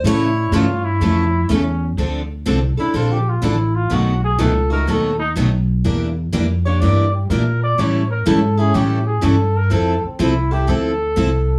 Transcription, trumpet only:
X:1
M:4/4
L:1/8
Q:"Swing" 1/4=124
K:Dm
V:1 name="Trumpet"
E2 F E3 ^C2 | z3 E (3F G F E F | ^F ^G A B A ^D z2 | z3 ^c d G B d |
^c B A ^G =G ^G A B | A C E G A4 |]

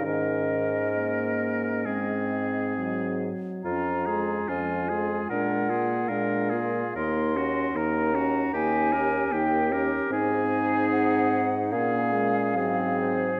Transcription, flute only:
X:1
M:4/4
L:1/8
Q:1/4=73
K:Abmix
V:1 name="Flute"
e6 z2 | b2 a2 g2 f2 | c'2 b2 a2 =g z | a2 g2 f3 c |]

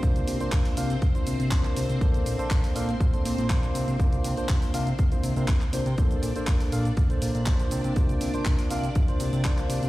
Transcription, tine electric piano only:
X:1
M:4/4
L:1/16
Q:1/4=121
K:Cdor
V:1 name="Tine electric piano"
[B,DFc]3 [B,DFc]3 [B,DFf] z2 [B,DFc]3 [B,DFc]4 | [B,DAc]3 [B,DAc]3 [B,DAf] z2 [B,DAc]3 [B,DFc]4 | [B,DFc]3 [B,DFc]3 [B,DFf] z2 [B,DFc]2 [B,DFB] z2 [B,DFc] z | [B,DAc]3 [B,DAc]3 [B,DAf] z2 [B,DAc]3 [B,DFc]4 |
[B,DFc]3 [B,DFc]3 [B,DFf] z2 [B,DFc]3 [B,DFc]4 |]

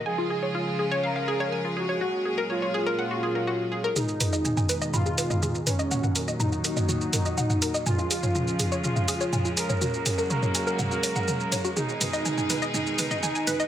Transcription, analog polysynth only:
X:1
M:4/4
L:1/8
Q:1/4=123
K:G#dor
V:1 name="Analog polysynth"
G4 A3 F- | F2 E6 | D4 E3 C- | C2 D6 |
E4 E3 A- | A2 A6 | D4 D4 |]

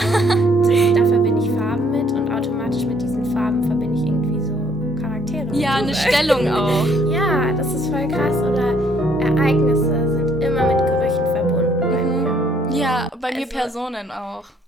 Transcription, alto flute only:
X:1
M:3/4
L:1/8
Q:1/4=70
K:Blyd
V:1 name="Alto flute"
E3 D C2 | B,4 z2 | z2 F G F D | G2 F G A2 |
=c2 B =A2 z |]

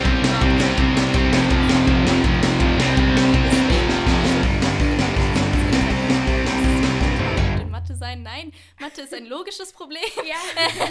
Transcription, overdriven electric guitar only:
X:1
M:4/4
L:1/8
Q:1/4=164
K:Cdor
V:1 name="Overdriven electric guitar" clef=bass
[C,G,C]2 [C,G,C] [C,G,C] [C,G,C]2 [C,G,C] [F,,C,F,] | [F,,C,F,]2 [F,,C,F,] [F,,C,F,] [F,,C,F,]2 [F,,C,F,] [C,G,C] | [C,G,C]2 [C,G,C] [C,G,C] [F,,C,F,]2 [F,,C,F,] [F,,C,F,] | [G,,D,G,] [G,,D,G,] [G,,D,G,] [G,,D,G,] [G,,D,G,] [G,,D,G,] [G,,D,G,] [C,G,C] |
[C,G,C] [C,G,C] [C,G,C] [C,G,C] [C,G,C] [C,G,C] [C,G,C] [C,G,C] | [G,,D,G,] z6 z |]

